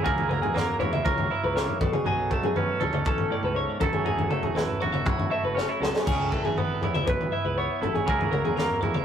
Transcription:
0.03 C#2 C#3 F#3 A#3 E4 G#4 A#4, kick, floor tom
0.18 floor tom
0.29 F#3 A#4, mid tom
0.42 E2 G#4, floor tom
0.54 A#3 A#4, snare, floor tom
0.79 E2 E4 C#5, floor tom
0.93 E5, mid tom
1.05 C#2 A#4 C#5, kick, floor tom
1.18 floor tom
1.31 E4 E5
1.44 C#2 B4
1.56 A#3 C#5, snare
1.68 floor tom
1.81 B1 B2 A4, kick, floor tom
1.93 G#4, floor tom, mid tom
2.04 B1 F#3 G#4, floor tom
2.30 A3 A4, kick
2.42 F#2 G#4, floor tom
2.56 C#4 B4, floor tom
2.80 D2 A4 C#5, floor tom
2.93 D5, mid tom
3.05 A1 C#4 A4, kick, floor tom
3.18 floor tom
3.30 A2 D5
3.43 C#2 B4
3.54 G#2 C#5
3.80 F#1 F#2 F#3 A3 E4 A4, kick, floor tom
3.93 G#4, floor tom
4.04 E1 F#3 G#4, floor tom
4.19 floor tom
4.30 A3 A4, mid tom
4.42 E1 G#4, floor tom
4.55 E4 B4, snare, floor tom
4.80 E1 F#4 C#5, floor tom
4.92 E5, mid tom
5.06 F#1 E4 C#5, kick, floor tom
5.19 floor tom
5.31 A3 E5
5.43 F#1 B4
5.55 C#4 C#5, snare
5.69 E4
5.80 C#2 F#2 A4, snare
5.96 G#4, snare
6.06 C#2 C#3 G#4, kick, floor tom, crash
6.32 E3 A4, kick
6.43 G#1 G#4, floor tom
6.58 B3 B4, floor tom
6.81 E2 E4 C#5, floor tom
6.95 E5, mid tom
7.07 B1 B4, kick, floor tom
7.21 floor tom
7.32 E4 E5
7.45 C#2 B4
7.58 B3 C#5
7.81 G#1 E4 A4, floor tom
7.95 G#4, floor tom
8.06 C#2 C#3 F#3 A#3 E4 G#4 A#4, kick, floor tom
8.21 floor tom
8.31 F#3 A#4, mid tom
8.45 E2 G#4, floor tom
8.56 A#3 A#4, snare, floor tom
8.81 E2 E4 C#5, floor tom
8.94 E5, mid tom

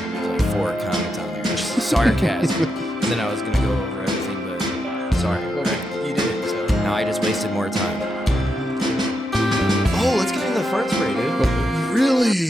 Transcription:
Already playing: F3 A3 C4 F4 A4 F5 C6
0.15 F3 A3 C4 F4 A4
0.39 G#2 F3 G#3 D#4 F4 G#4 C5, kick, closed hi-hat
0.92 F3 D#4 G#4 C5, snare, closed hi-hat
1.19 D#4 G#4 C5
1.44 F3 D#4 G#4 C5, snare, closed hi-hat
1.70 G#3 D#4 F4 C5
1.96 C2 C3 C4 D4 E4 G4 C5 D5 E5 D6, kick, closed hi-hat
2.49 C4 D4 E4 G4, snare, closed hi-hat
2.76 D4 E4 G4
3.01 C4 D4 E4 G4, snare, closed hi-hat
3.27 C4 D4 G4 D5
3.31 E4
3.54 C2 C3 C4 D4 E4 G4 D5, kick, closed hi-hat
4.06 C4 D4 E4 G4, snare, closed hi-hat
4.59 C4 D4 E4 G4, snare, closed hi-hat
4.85 C4 E4 G4 D5
5.11 F2 F3 C4 F4 A4 C5 F5 C6, kick, closed hi-hat
5.64 F3 F4 A4 C5, snare, closed hi-hat
5.91 F4 A4 C5
6.17 F3 F4 A4 C5, snare, closed hi-hat
6.43 F3 C4 F4 A4 C5
6.68 G#2 F3 G#3 C4 D#4 F4 G#4 C5, kick, closed hi-hat
6.73 D#5
7.21 F3 D#4 G#4 C5, snare, closed hi-hat
7.74 F3 D#4 G#4 C5, snare, closed hi-hat
8.00 G#3 C4 D#4 F4 G#4 C5 D#5
8.26 C2 C3 C4 D4 E4 G4 C5 E5 D6, kick, closed hi-hat
8.30 D5
8.80 C4 D4 E4 G4, snare
8.99 snare
9.32 A2 C4 D4 E4 G4, snare
9.51 snare
9.59 G2 C4 D4 E4 G4 D5
9.69 snare
9.85 F2 F3 G3 C4 E4 F4 G4 F5 C6, kick, crash
10.10 F4
10.37 G3 C4 D4, closed hi-hat
10.41 F4 G4
10.63 C4 C5
10.89 G3 C4, snare, closed hi-hat
10.94 F4 G4
11.15 A#3 C5
11.20 C4 F4 G4
11.44 A#1 A#3 C4 F4 A#4, kick, closed hi-hat
11.96 A#3 C4 F4 A#4, closed hi-hat
12.25 C5

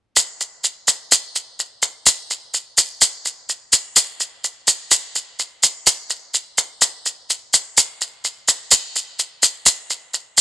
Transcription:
0.16 maracas
0.41 maracas
0.64 maracas
0.88 maracas
1.12 maracas
1.36 maracas
1.60 maracas
1.82 maracas
2.06 maracas
2.31 maracas
2.54 maracas
2.78 maracas
3.01 maracas
3.25 maracas
3.49 maracas
3.73 maracas
3.96 maracas
4.20 maracas
4.44 maracas
4.68 maracas
4.91 maracas
5.15 maracas
5.39 maracas
5.63 maracas
5.87 maracas
6.10 maracas
6.34 maracas
6.58 maracas
6.82 maracas
7.06 maracas
7.30 maracas
7.54 maracas
7.78 maracas
8.01 maracas
8.25 maracas
8.48 maracas
8.72 maracas
8.96 maracas
9.19 maracas
9.43 maracas
9.66 maracas
9.90 maracas
10.14 maracas

